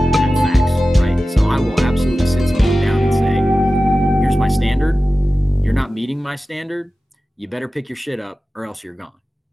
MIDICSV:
0, 0, Header, 1, 5, 480
1, 0, Start_track
1, 0, Key_signature, -2, "minor"
1, 0, Tempo, 821918
1, 1517, Time_signature, 4, 2, 24, 8
1, 4805, End_track
2, 0, Start_track
2, 0, Title_t, "Soft synth lead"
2, 0, Program_c, 0, 80
2, 0, Note_on_c, 0, 81, 110
2, 1019, Note_off_c, 0, 81, 0
2, 1521, Note_on_c, 0, 79, 93
2, 3400, Note_off_c, 0, 79, 0
2, 4805, End_track
3, 0, Start_track
3, 0, Title_t, "Steel-string acoustic guitar"
3, 0, Program_c, 1, 25
3, 0, Note_on_c, 1, 53, 79
3, 0, Note_on_c, 1, 63, 55
3, 0, Note_on_c, 1, 69, 46
3, 0, Note_on_c, 1, 72, 61
3, 90, Note_on_c, 1, 60, 62
3, 208, Note_off_c, 1, 72, 0
3, 210, Note_on_c, 1, 72, 62
3, 323, Note_off_c, 1, 63, 0
3, 330, Note_on_c, 1, 63, 50
3, 448, Note_off_c, 1, 72, 0
3, 451, Note_on_c, 1, 72, 52
3, 563, Note_off_c, 1, 53, 0
3, 565, Note_on_c, 1, 53, 71
3, 685, Note_off_c, 1, 69, 0
3, 687, Note_on_c, 1, 69, 44
3, 796, Note_off_c, 1, 63, 0
3, 803, Note_on_c, 1, 63, 52
3, 918, Note_off_c, 1, 69, 0
3, 920, Note_on_c, 1, 69, 52
3, 1037, Note_off_c, 1, 60, 0
3, 1040, Note_on_c, 1, 60, 70
3, 1161, Note_off_c, 1, 72, 0
3, 1163, Note_on_c, 1, 72, 55
3, 1276, Note_off_c, 1, 63, 0
3, 1283, Note_on_c, 1, 63, 56
3, 1396, Note_off_c, 1, 72, 0
3, 1399, Note_on_c, 1, 72, 53
3, 1486, Note_off_c, 1, 53, 0
3, 1488, Note_on_c, 1, 55, 70
3, 1513, Note_off_c, 1, 60, 0
3, 1516, Note_on_c, 1, 58, 86
3, 1539, Note_off_c, 1, 63, 0
3, 1542, Note_on_c, 1, 65, 80
3, 1557, Note_off_c, 1, 69, 0
3, 1559, Note_on_c, 1, 67, 75
3, 1577, Note_off_c, 1, 72, 0
3, 1579, Note_on_c, 1, 72, 77
3, 3532, Note_off_c, 1, 55, 0
3, 3560, Note_off_c, 1, 58, 0
3, 3586, Note_off_c, 1, 65, 0
3, 3603, Note_off_c, 1, 67, 0
3, 3623, Note_off_c, 1, 72, 0
3, 4805, End_track
4, 0, Start_track
4, 0, Title_t, "Analog synth bass"
4, 0, Program_c, 2, 38
4, 0, Note_on_c, 2, 29, 86
4, 78, Note_on_c, 2, 31, 75
4, 86, Note_off_c, 2, 29, 0
4, 269, Note_off_c, 2, 31, 0
4, 318, Note_on_c, 2, 29, 81
4, 701, Note_off_c, 2, 29, 0
4, 798, Note_on_c, 2, 33, 82
4, 990, Note_off_c, 2, 33, 0
4, 1037, Note_on_c, 2, 29, 77
4, 1229, Note_off_c, 2, 29, 0
4, 1280, Note_on_c, 2, 29, 88
4, 1471, Note_off_c, 2, 29, 0
4, 1515, Note_on_c, 2, 31, 81
4, 3393, Note_off_c, 2, 31, 0
4, 4805, End_track
5, 0, Start_track
5, 0, Title_t, "Drums"
5, 77, Note_on_c, 9, 42, 64
5, 83, Note_on_c, 9, 37, 70
5, 135, Note_off_c, 9, 42, 0
5, 142, Note_off_c, 9, 37, 0
5, 318, Note_on_c, 9, 36, 86
5, 321, Note_on_c, 9, 42, 48
5, 376, Note_off_c, 9, 36, 0
5, 380, Note_off_c, 9, 42, 0
5, 551, Note_on_c, 9, 42, 59
5, 557, Note_on_c, 9, 36, 71
5, 610, Note_off_c, 9, 42, 0
5, 615, Note_off_c, 9, 36, 0
5, 797, Note_on_c, 9, 36, 68
5, 803, Note_on_c, 9, 42, 39
5, 856, Note_off_c, 9, 36, 0
5, 861, Note_off_c, 9, 42, 0
5, 1034, Note_on_c, 9, 42, 65
5, 1039, Note_on_c, 9, 37, 78
5, 1093, Note_off_c, 9, 42, 0
5, 1098, Note_off_c, 9, 37, 0
5, 1276, Note_on_c, 9, 42, 47
5, 1335, Note_off_c, 9, 42, 0
5, 1514, Note_on_c, 9, 49, 78
5, 1515, Note_on_c, 9, 36, 85
5, 1572, Note_off_c, 9, 49, 0
5, 1574, Note_off_c, 9, 36, 0
5, 4805, End_track
0, 0, End_of_file